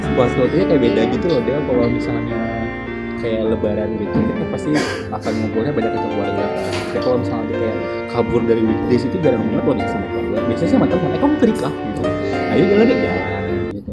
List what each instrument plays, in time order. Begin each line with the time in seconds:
0.01 grand piano D2, ambient pad A3 A4 D5, cello F#4, viola A4
0.45 cello D#4
0.59 grand piano A3 D4 D5, cello D4, viola F#4
1.15 cello A3, viola G4
1.44 viola F#4
1.72 grand piano A#1, ambient pad A#3 F4, cello D4, viola F4
2.02 viola G4
2.29 grand piano A#3 F4 D5, cello C4, viola F4
2.86 cello A#3, viola G4
3.16 viola F4
3.45 grand piano F2, cello A3, ambient pad A3 C5, viola A4
4.05 grand piano C4 F4 C5, viola C5
4.36 viola D5
4.65 viola C5
4.95 viola A4
5.23 grand piano G2, ambient pad A3 F4 C5, cello F4, viola A4
5.53 grand piano C4, cello D#4
5.81 cello D4, grand piano F4 F5
5.97 grand piano A5
6.10 grand piano C5 G5
6.24 grand piano F5
6.38 cello C4, grand piano A4 D#5
6.68 grand piano F4
6.95 grand piano G2 D5, ambient pad A#3 D5, cello D4, viola A#4
7.24 grand piano D4, cello F4
7.53 grand piano F4 C5
7.82 grand piano D5
8.11 grand piano A#4
8.39 grand piano F4
8.66 grand piano G2, cello G4
8.94 grand piano D4, cello D#4
9.23 cello D4, grand piano F4 G5
9.53 grand piano D5
9.79 cello C4, grand piano A#4 F5
10.08 cello A#3, grand piano F4
10.35 grand piano G2 D5, ambient pad A3 F#4, cello D4, viola F#4
10.62 cello C4, grand piano D4
10.90 cello D4, grand piano F#4 C5
11.20 cello D#4, grand piano D5
11.47 cello D4, grand piano A4
11.77 grand piano F#4
12.04 grand piano G2 D#5, cello C4, ambient pad F4 C5, viola A4
12.33 grand piano C4 F5
12.61 grand piano F4
12.90 grand piano C5
13.19 grand piano A4
13.48 grand piano F4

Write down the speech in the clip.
sendiri. Waktu-waktunya kayak beda Iya. gitu loh Del kalau misalnya kayak lebaran gitu kita pasti akan ngumpulnya banyak ke keluarga Iya, kan. iya. Tapi kalau misalnya lagi kayak kabur dari weekdays itu jarang banget lo bisa sama keluarga. Biasanya sama teman. Eh kamu terikah gitu. Iya, Ayo jalan deh iya. jalan gitu.